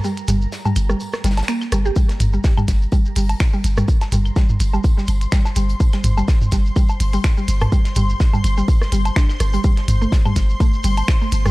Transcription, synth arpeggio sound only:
X:1
M:4/4
L:1/16
Q:"Swing 16ths" 1/4=125
K:Gm
V:1 name="Synth arpeggio sound" clef=bass
G, z G, z2 G, z G, z2 G, z B, z G, G | G, z2 G, z G, z2 G, z G, z2 G, z G, | z2 G, z G, z2 G, z G, z2 G, z G, z | z G, z G, z2 G, z G, z2 G, z G, z2 |
G, z G, z2 G, z G, z2 G, z D z2 G, | G, z2 A, z G, z2 A, z G, z2 A, z G, |]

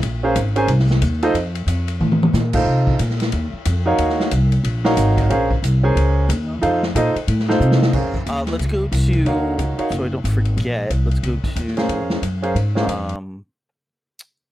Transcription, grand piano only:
X:1
M:4/4
L:1/8
Q:"Swing" 1/4=182
K:Bbm
V:1 name="Grand piano"
z [DABcf] z [DABca] z3 [EF=Ace] | z6 z [EF=Acf]- | [EF=Acf]2 z4 z [EGBdf]- | [EGBdf]2 z3 [EGBdf]3 |
[DABcf] z2 [DABca]3 z2 | [EF=Acf] z [EFAce] z2 [EFAcf]3 | [DABcf] z6 z | [EGBdf]3 [EGBdf] z4 |
z6 z [DABcf]- | [DABcf]2 z [DABcf] z [DABcf] z2 |]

